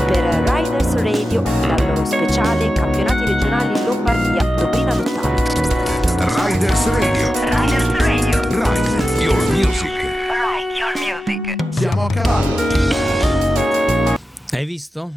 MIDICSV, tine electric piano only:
0, 0, Header, 1, 2, 480
1, 0, Start_track
1, 0, Key_signature, 6, "major"
1, 0, Tempo, 654308
1, 1309, Time_signature, 4, 2, 24, 8
1, 10391, End_track
2, 0, Start_track
2, 0, Title_t, "Tine electric piano"
2, 0, Program_c, 0, 4
2, 0, Control_c, 0, 64, 127
2, 0, Note_on_c, 0, 46, 93
2, 0, Note_on_c, 0, 61, 91
2, 0, Note_on_c, 0, 63, 81
2, 0, Note_on_c, 0, 66, 110
2, 322, Note_off_c, 0, 46, 0
2, 324, Note_off_c, 0, 61, 0
2, 325, Note_off_c, 0, 63, 0
2, 326, Note_off_c, 0, 66, 0
2, 339, Note_on_c, 0, 46, 81
2, 342, Note_on_c, 0, 61, 75
2, 346, Note_on_c, 0, 63, 70
2, 347, Note_on_c, 0, 65, 95
2, 1019, Note_off_c, 0, 46, 0
2, 1020, Note_off_c, 0, 61, 0
2, 1023, Note_off_c, 0, 63, 0
2, 1023, Note_off_c, 0, 65, 0
2, 1064, Note_on_c, 0, 58, 90
2, 1067, Note_on_c, 0, 61, 90
2, 1069, Note_on_c, 0, 63, 76
2, 1072, Note_on_c, 0, 66, 100
2, 1292, Note_off_c, 0, 58, 0
2, 1293, Note_off_c, 0, 61, 0
2, 1294, Note_off_c, 0, 63, 0
2, 1296, Note_off_c, 0, 66, 0
2, 1305, Note_on_c, 0, 56, 61
2, 1307, Note_on_c, 0, 59, 66
2, 1310, Note_on_c, 0, 63, 64
2, 1313, Note_on_c, 0, 66, 71
2, 1320, Control_c, 0, 64, 0
2, 1429, Control_c, 0, 64, 127
2, 1532, Note_off_c, 0, 56, 0
2, 1533, Note_off_c, 0, 59, 0
2, 1535, Note_off_c, 0, 63, 0
2, 1536, Note_off_c, 0, 66, 0
2, 1547, Note_on_c, 0, 56, 72
2, 1549, Note_on_c, 0, 59, 66
2, 1552, Note_on_c, 0, 63, 68
2, 1555, Note_on_c, 0, 66, 78
2, 1998, Note_off_c, 0, 56, 0
2, 1999, Note_off_c, 0, 59, 0
2, 2000, Note_off_c, 0, 63, 0
2, 2002, Note_off_c, 0, 66, 0
2, 2025, Note_on_c, 0, 56, 70
2, 2031, Note_on_c, 0, 59, 72
2, 2034, Note_on_c, 0, 63, 67
2, 2035, Note_on_c, 0, 66, 78
2, 2477, Note_off_c, 0, 56, 0
2, 2480, Note_off_c, 0, 59, 0
2, 2482, Note_off_c, 0, 63, 0
2, 2482, Note_off_c, 0, 66, 0
2, 2505, Note_on_c, 0, 56, 80
2, 2508, Note_on_c, 0, 59, 76
2, 2511, Note_on_c, 0, 63, 76
2, 2514, Note_on_c, 0, 66, 98
2, 2732, Note_off_c, 0, 56, 0
2, 2734, Note_off_c, 0, 59, 0
2, 2735, Note_off_c, 0, 63, 0
2, 2737, Note_off_c, 0, 66, 0
2, 2745, Note_on_c, 0, 56, 69
2, 2748, Note_on_c, 0, 59, 63
2, 2750, Note_on_c, 0, 63, 63
2, 2754, Note_on_c, 0, 65, 73
2, 3227, Note_off_c, 0, 56, 0
2, 3228, Note_off_c, 0, 59, 0
2, 3229, Note_off_c, 0, 63, 0
2, 3232, Note_off_c, 0, 65, 0
2, 3239, Control_c, 0, 64, 0
2, 3354, Note_on_c, 0, 58, 81
2, 3357, Note_on_c, 0, 61, 74
2, 3360, Note_on_c, 0, 63, 72
2, 3361, Control_c, 0, 64, 127
2, 3362, Note_on_c, 0, 66, 99
2, 3801, Note_off_c, 0, 58, 0
2, 3803, Note_off_c, 0, 61, 0
2, 3804, Note_off_c, 0, 63, 0
2, 3805, Note_off_c, 0, 66, 0
2, 3837, Note_on_c, 0, 46, 79
2, 3841, Note_on_c, 0, 61, 74
2, 3843, Note_on_c, 0, 63, 77
2, 3846, Note_on_c, 0, 66, 97
2, 4166, Note_off_c, 0, 46, 0
2, 4167, Note_off_c, 0, 61, 0
2, 4168, Note_off_c, 0, 63, 0
2, 4170, Note_off_c, 0, 66, 0
2, 4188, Note_on_c, 0, 46, 69
2, 4190, Note_on_c, 0, 61, 64
2, 4193, Note_on_c, 0, 63, 65
2, 4196, Note_on_c, 0, 66, 83
2, 4433, Note_on_c, 0, 78, 74
2, 4654, Note_off_c, 0, 78, 0
2, 4676, Note_on_c, 0, 80, 62
2, 4863, Note_off_c, 0, 46, 0
2, 4864, Note_off_c, 0, 61, 0
2, 4866, Note_off_c, 0, 63, 0
2, 4867, Note_off_c, 0, 66, 0
2, 4896, Note_off_c, 0, 80, 0
2, 4912, Note_on_c, 0, 58, 93
2, 4914, Note_on_c, 0, 59, 94
2, 4916, Note_on_c, 0, 82, 80
2, 4917, Note_on_c, 0, 63, 84
2, 4918, Control_c, 0, 64, 0
2, 4921, Note_on_c, 0, 66, 111
2, 5045, Control_c, 0, 64, 127
2, 5136, Note_off_c, 0, 82, 0
2, 5360, Note_off_c, 0, 58, 0
2, 5361, Note_off_c, 0, 59, 0
2, 5363, Note_off_c, 0, 63, 0
2, 5365, Note_off_c, 0, 66, 0
2, 5388, Note_on_c, 0, 58, 76
2, 5390, Note_on_c, 0, 59, 67
2, 5394, Note_on_c, 0, 63, 64
2, 5395, Note_on_c, 0, 66, 88
2, 5838, Note_off_c, 0, 58, 0
2, 5839, Note_off_c, 0, 59, 0
2, 5841, Note_off_c, 0, 63, 0
2, 5842, Note_off_c, 0, 66, 0
2, 5866, Note_on_c, 0, 58, 77
2, 5871, Note_on_c, 0, 59, 69
2, 5873, Note_on_c, 0, 63, 66
2, 5874, Note_on_c, 0, 66, 82
2, 6317, Note_off_c, 0, 58, 0
2, 6320, Note_off_c, 0, 59, 0
2, 6321, Note_off_c, 0, 63, 0
2, 6321, Note_off_c, 0, 66, 0
2, 6346, Note_on_c, 0, 56, 89
2, 6348, Note_on_c, 0, 59, 73
2, 6352, Note_on_c, 0, 63, 75
2, 6355, Note_on_c, 0, 68, 91
2, 6572, Note_off_c, 0, 56, 0
2, 6573, Note_off_c, 0, 59, 0
2, 6575, Note_off_c, 0, 63, 0
2, 6577, Note_off_c, 0, 68, 0
2, 6583, Note_on_c, 0, 59, 72
2, 6585, Note_on_c, 0, 62, 68
2, 6589, Note_on_c, 0, 64, 66
2, 6589, Note_on_c, 0, 67, 78
2, 6599, Control_c, 0, 64, 0
2, 6720, Control_c, 0, 64, 127
2, 7066, Note_off_c, 0, 59, 0
2, 7067, Note_off_c, 0, 62, 0
2, 7068, Note_off_c, 0, 64, 0
2, 7069, Note_off_c, 0, 67, 0
2, 7079, Control_c, 0, 64, 0
2, 8981, Note_on_c, 0, 58, 100
2, 8984, Note_on_c, 0, 61, 81
2, 8985, Note_on_c, 0, 63, 93
2, 8990, Note_on_c, 0, 68, 114
2, 9113, Control_c, 0, 64, 127
2, 9434, Note_off_c, 0, 58, 0
2, 9435, Note_off_c, 0, 61, 0
2, 9436, Note_off_c, 0, 63, 0
2, 9438, Note_off_c, 0, 68, 0
2, 9464, Note_on_c, 0, 58, 79
2, 9468, Note_on_c, 0, 61, 72
2, 9471, Note_on_c, 0, 63, 69
2, 9474, Note_on_c, 0, 66, 92
2, 9915, Note_off_c, 0, 58, 0
2, 9917, Note_off_c, 0, 61, 0
2, 9918, Note_off_c, 0, 63, 0
2, 9920, Note_off_c, 0, 66, 0
2, 9943, Note_on_c, 0, 58, 78
2, 9949, Note_on_c, 0, 61, 69
2, 9952, Note_on_c, 0, 63, 71
2, 9953, Note_on_c, 0, 68, 83
2, 10287, Note_off_c, 0, 58, 0
2, 10290, Note_off_c, 0, 61, 0
2, 10292, Note_off_c, 0, 63, 0
2, 10292, Note_off_c, 0, 68, 0
2, 10312, Note_on_c, 0, 58, 87
2, 10315, Note_on_c, 0, 61, 76
2, 10321, Note_on_c, 0, 63, 73
2, 10321, Note_on_c, 0, 68, 89
2, 10391, Note_off_c, 0, 58, 0
2, 10391, Note_off_c, 0, 61, 0
2, 10391, Note_off_c, 0, 63, 0
2, 10391, Note_off_c, 0, 68, 0
2, 10391, End_track
0, 0, End_of_file